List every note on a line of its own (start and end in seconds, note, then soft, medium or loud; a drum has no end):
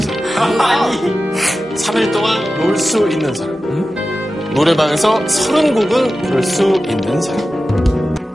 0.07 0.83 D#3 medium
0.07 2.00 D#3 medium
0.07 3.93 G3 medium
0.07 2.00 A#3 medium
0.07 0.38 D#4 medium
0.07 0.40 D#4 medium
0.07 0.38 G4 medium
0.07 3.93 G4 medium
0.07 0.39 G4 medium
0.07 0.39 A#4 medium
0.07 0.37 C5 loud
0.40 1.06 D#4 medium
0.40 1.05 G4 medium
0.40 0.89 A#4 loud
0.47 0.60 D#4 medium
0.47 0.61 G4 medium
0.47 0.61 A#4 medium
0.71 0.95 D#4 medium
0.71 0.96 G4 medium
0.71 0.96 A#4 medium
0.88 1.05 G#4 medium
1.04 1.99 A#3 medium
1.04 1.35 D#4 medium
1.04 1.53 D#4 medium
1.04 1.36 G4 medium
1.04 1.53 G4 loud
1.04 1.36 A#4 medium
1.44 1.58 D#4 medium
1.44 1.58 G4 medium
1.44 1.59 C5 medium
1.54 1.99 D#4 medium
1.54 1.99 G4 medium
1.54 2.00 A#4 loud
1.69 1.93 D#4 medium
1.69 1.93 G4 medium
1.69 1.94 A#4 medium
2.02 2.78 C3 medium
2.02 3.95 E3 medium
2.02 5.87 C4 medium
2.02 2.33 E4 medium
2.02 2.34 E4 medium
2.02 2.34 G4 medium
2.02 2.33 G4 medium
2.02 2.31 A#4 medium
2.02 2.34 C5 medium
2.34 3.28 E4 medium
2.34 3.28 G4 medium
2.34 2.82 C5 loud
2.42 2.55 E4 medium
2.42 2.55 G4 medium
2.42 2.56 D5 medium
2.66 2.90 E4 medium
2.66 2.90 G4 medium
2.66 2.91 C5 medium
2.99 3.30 E4 loud
2.99 3.30 G4 medium
2.99 3.31 C5 loud
3.39 3.52 E4 medium
3.39 3.52 G4 medium
3.39 3.53 D5 medium
3.63 3.87 E4 medium
3.63 3.87 G4 medium
3.63 3.88 A#4 loud
3.95 4.72 G#2 medium
3.95 5.89 D#3 medium
3.95 5.90 G#3 medium
3.95 4.27 D#4 medium
3.95 4.27 G#4 medium
3.95 4.76 G#4 medium
3.95 4.27 C5 medium
3.95 4.26 C5 loud
3.95 5.89 C5 medium
4.28 4.93 D#4 medium
4.28 4.77 A#4 loud
4.35 4.49 D#4 medium
4.35 4.50 G#4 medium
4.35 4.50 C5 medium
4.60 4.84 D#4 medium
4.60 4.85 G#4 medium
4.60 4.85 D5 medium
4.78 4.94 G#4 medium
4.92 5.88 C4 medium
4.92 5.24 D#4 medium
4.92 5.87 D#4 medium
4.92 5.43 G4 medium
4.92 5.24 G#4 medium
4.92 5.25 D#5 medium
5.33 5.47 D#4 medium
5.33 5.47 G#4 medium
5.33 5.47 D5 medium
5.44 5.73 A#4 loud
5.57 5.81 D#4 medium
5.57 5.82 G#4 medium
5.57 5.82 D5 medium
5.75 6.68 D4 medium
5.75 6.22 F4 medium
5.75 6.20 A#4 medium
5.90 6.67 A#2 medium
5.90 7.84 D3 medium
5.90 7.84 F3 medium
5.90 8.18 A#3 medium
5.90 6.22 D4 medium
5.90 6.22 F4 medium
5.90 7.84 F4 medium
5.90 6.22 A#4 medium
6.23 7.16 F4 medium
6.23 6.72 C5 medium
6.30 6.44 D4 medium
6.30 6.44 F4 medium
6.30 6.44 G4 medium
6.55 6.79 D4 medium
6.55 6.80 F4 medium
6.55 6.80 A#4 medium
6.87 7.19 D4 loud
6.87 7.19 F4 medium
6.87 7.20 A#4 loud
7.27 7.41 D4 medium
7.27 7.42 F4 medium
7.27 7.42 A#4 loud
7.37 snare medium
7.52 7.76 D4 medium
7.52 7.77 F4 medium
7.52 7.77 A#4 medium
7.69 mid tom loud
7.78 floor tom loud
7.84 8.18 D#2 loud
7.84 8.18 D#3 medium
7.84 8.18 G3 medium
7.84 8.16 D#4 loud
7.84 8.17 G4 medium
7.84 8.18 G4 medium
7.84 8.17 A#4 loud
7.84 kick loud
7.84 closed hi-hat loud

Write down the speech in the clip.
사람. 아니. 3일 동안 놀수 있는 사람. 노래방에서 30곡은 부를 수 있는 사람.